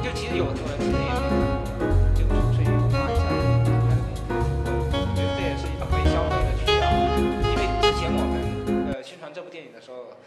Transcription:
0.00 0.38 D#2 medium
0.16 closed hi-hat soft
0.30 0.40 F#3 soft
0.30 0.40 C4 medium
0.30 0.40 F4 medium
0.30 open hi-hat soft
0.40 0.77 G#1 medium
0.55 snare soft
0.65 snare medium
0.79 0.89 C2 medium
0.79 0.89 G#3 medium
0.79 0.90 C4 medium
0.79 0.90 F4 medium
0.79 snare medium
0.90 1.37 C#2 medium
0.90 1.10 C#4 medium
0.90 kick medium
0.90 crash medium
1.08 1.21 B3 medium
1.16 1.56 C#4 medium
1.16 closed hi-hat medium
1.29 1.39 G#3 soft
1.29 1.40 C4 medium
1.29 1.40 F4 medium
1.29 open hi-hat soft
1.40 1.87 G#1 medium
1.40 open hi-hat soft
1.66 closed hi-hat soft
1.80 1.89 F3 medium
1.80 1.89 B3 medium
1.80 1.90 D#4 medium
1.80 1.90 G#4 medium
1.80 open hi-hat soft
1.90 2.37 F1 medium
1.90 open hi-hat soft
2.16 closed hi-hat medium
2.30 2.39 G#3 medium
2.30 2.39 D4 medium
2.30 2.40 F#4 medium
2.30 open hi-hat soft
2.38 2.87 A#1 medium
2.38 open hi-hat soft
2.65 2.78 G#3 soft
2.65 2.78 D4 medium
2.65 2.79 F#4 medium
2.65 closed hi-hat soft
2.79 open hi-hat soft
2.90 3.13 D#2 medium
2.90 3.05 C#4 medium
2.90 open hi-hat soft
3.08 3.21 A#3 medium
3.15 3.38 E2 medium
3.15 closed hi-hat medium
3.19 3.56 C#4 medium
3.29 3.39 D#3 medium
3.29 3.39 A#3 medium
3.29 3.39 C#4 medium
3.29 3.40 F#4 medium
3.29 open hi-hat soft
3.40 3.87 A#1 medium
3.40 open hi-hat soft
3.65 3.78 D#3 soft
3.65 3.78 A#3 soft
3.65 3.79 C#4 medium
3.65 3.79 F#4 medium
3.65 closed hi-hat soft
3.80 open hi-hat soft
3.90 4.37 G#1 medium
3.90 open hi-hat soft
4.16 closed hi-hat medium
4.29 4.39 B3 medium
4.29 4.39 F4 medium
4.29 4.40 A#4 medium
4.29 open hi-hat soft
4.40 4.88 C#2 medium
4.40 open hi-hat soft
4.66 4.78 B3 medium
4.66 4.79 F4 medium
4.66 4.79 A#4 medium
4.66 closed hi-hat soft
4.80 open hi-hat soft
4.91 5.27 F#2 medium
4.91 5.05 C#4 medium
4.91 open hi-hat soft
5.06 5.18 A#3 soft
5.16 5.55 C#4 medium
5.16 closed hi-hat medium
5.29 muted upright bass stroke soft
5.39 5.77 C#2 medium
5.39 open hi-hat soft
5.66 closed hi-hat soft
5.78 5.89 C#2 medium
5.78 open hi-hat soft
5.90 6.21 D#2 medium
5.90 6.05 F#4 medium
5.90 open hi-hat soft
6.04 6.14 D#3 medium
6.04 6.15 A#3 medium
6.04 6.15 C#4 medium
6.04 6.29 D#4 medium
6.04 6.15 F#4 medium
6.04 kick medium
6.04 ride medium
6.23 6.32 C#2 medium
6.30 6.40 A#1 medium
6.30 6.40 F#4 medium
6.30 open hi-hat soft
6.40 6.64 G#1 medium
6.40 open hi-hat soft
6.66 6.90 D2 medium
6.66 6.80 G#4 medium
6.66 closed hi-hat soft
6.80 7.08 F4 medium
6.80 open hi-hat soft
6.90 7.27 C#2 medium
6.90 7.04 G#3 soft
6.90 7.04 C4 medium
6.90 7.05 F4 medium
6.90 open hi-hat soft
7.07 7.17 G#4 medium
7.16 7.29 G#3 medium
7.16 7.29 C4 medium
7.16 7.30 F4 medium
7.16 closed hi-hat medium
7.30 muted upright bass stroke soft
7.30 open hi-hat soft
7.40 7.88 G#1 medium
7.40 7.56 G#4 medium
7.40 open hi-hat soft
7.56 7.79 F4 medium
7.56 snare medium
7.56 ride medium
7.81 7.89 G#4 medium
7.81 open hi-hat soft
7.91 8.39 C#2 medium
7.91 open hi-hat soft
8.07 8.40 G#3 medium
8.07 8.41 C4 medium
8.07 8.41 F4 medium
8.18 closed hi-hat medium
8.31 open hi-hat soft
8.42 8.90 G#1 medium
8.42 open hi-hat soft
8.67 8.80 G#3 medium
8.67 8.80 C4 medium
8.67 8.80 F4 medium
8.67 closed hi-hat soft

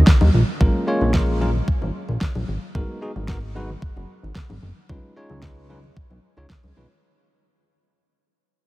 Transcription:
0.07 kick medium
0.07 snare loud
0.21 0.30 D#2 medium
0.21 high conga medium
0.34 0.43 A#1 medium
0.34 low conga medium
0.60 0.70 A#1 medium
0.60 0.84 G#3 medium
0.60 0.84 A#3 medium
0.60 0.85 C#4 medium
0.60 0.85 F4 medium
0.60 0.85 A#4 medium
0.60 kick loud
0.60 high conga medium
0.87 1.11 G#3 medium
0.87 1.11 A#3 medium
0.87 1.11 C#4 medium
0.87 1.11 F4 medium
0.87 1.12 C#5 medium
1.01 1.61 A#1 loud
1.01 high conga medium
1.14 1.38 G#3 medium
1.14 1.38 A#3 medium
1.14 1.38 C#4 medium
1.14 1.38 F4 medium
1.14 1.38 A#4 medium
1.14 kick loud
1.14 snare loud
1.41 1.50 G#3 medium
1.41 1.50 A#3 medium
1.41 1.50 C#4 medium
1.41 1.50 F4 medium
1.41 1.50 A#4 medium
1.41 high conga medium
1.55 low conga medium
1.68 kick loud
1.82 1.91 G#1 loud
1.82 high conga medium
2.09 2.17 A#1 medium
2.09 low conga medium
2.21 kick medium
2.21 snare loud
2.35 2.44 A#1 medium
2.35 high conga medium
2.48 2.58 G#1 medium
2.48 low conga medium
2.75 2.84 G#1 medium
2.75 2.99 G#3 medium
2.75 2.99 B3 medium
2.75 2.99 D#4 medium
2.75 2.99 F#4 medium
2.75 2.99 A#4 medium
2.75 kick loud
2.75 high conga medium
3.01 3.10 G#3 medium
3.01 3.10 B3 medium
3.01 3.11 D#4 medium
3.01 3.11 F#4 medium
3.01 3.11 G#4 medium
3.16 3.76 G#1 loud
3.16 high conga medium
3.28 3.37 G#3 medium
3.28 3.37 B3 medium
3.28 3.37 D#4 medium
3.28 3.38 F#4 medium
3.28 3.38 A#4 medium
3.28 kick medium
3.28 snare loud
3.55 3.69 G#3 medium
3.55 3.69 B3 medium
3.55 3.69 D#4 medium
3.55 3.70 F#4 medium
3.55 3.70 B4 loud
3.55 high conga medium
3.70 low conga medium
3.82 3.93 F#1 soft
3.82 kick loud
3.96 4.05 F#1 loud
3.96 high conga medium
4.23 4.32 G#1 medium
4.23 low conga medium
4.35 kick medium
4.35 snare loud
4.50 4.58 G#1 medium
4.50 high conga medium
4.62 4.72 F#1 medium
4.62 low conga medium
4.89 4.99 C#2 medium
4.89 5.13 G#3 medium
4.89 5.13 C#4 medium
4.89 5.13 D#4 medium
4.89 5.13 F4 medium
4.89 5.13 B4 medium
4.89 kick loud
4.89 high conga medium
5.16 5.40 G#3 medium
5.16 5.40 C#4 medium
5.16 5.40 D#4 medium
5.16 5.40 F4 medium
5.16 5.40 C#5 medium
5.30 5.90 C#2 loud
5.30 high conga medium
5.42 5.67 G#3 medium
5.42 5.67 C#4 medium
5.42 5.67 D#4 medium
5.42 5.67 F4 medium
5.42 5.67 B4 medium
5.42 kick medium
5.42 snare loud
5.69 5.78 G#3 medium
5.69 5.78 C#4 medium
5.69 5.78 D#4 medium
5.69 5.79 F4 medium
5.69 5.79 B4 medium
5.69 high conga medium
5.84 low conga medium
5.97 kick loud
6.11 6.19 B1 loud
6.11 high conga medium
6.37 6.46 C#2 medium
6.37 6.45 G#3 medium
6.37 6.45 C#4 medium
6.37 6.45 D#4 medium
6.37 6.45 F4 medium
6.37 6.46 C#5 medium
6.37 low conga medium
6.50 kick medium
6.50 snare loud
6.64 6.73 C#2 medium
6.64 high conga medium
6.76 6.86 B1 medium
6.76 6.85 G#3 medium
6.76 6.85 C#4 medium
6.76 6.86 D#4 medium
6.76 6.86 F4 medium
6.76 6.86 B4 medium
6.76 low conga medium

